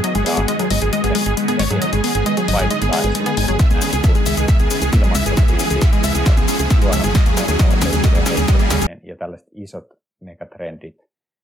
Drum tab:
HH |xxoxxxoxxxoxxxox|xxoxxxoxxxoxxxox|xxoxxxoxxxoxxxox|xxoxxxoxxxoxxxox|
SH |----------------|----------------|xxxxxxxxxxxxxxxx|xxxxxxxxxxxxxxxx|
SD |----------------|----------------|o---o---o---o---|o---o---o---o---|
BD |----------------|----------------|o---o---o---o---|o---o---o---o---|

HH |xxoxxxoxxxoxxxox|
SH |xxxxxxxxxxxxxxxx|
SD |o-o-o-o-o-o-o-o-|
BD |o---o---o---o---|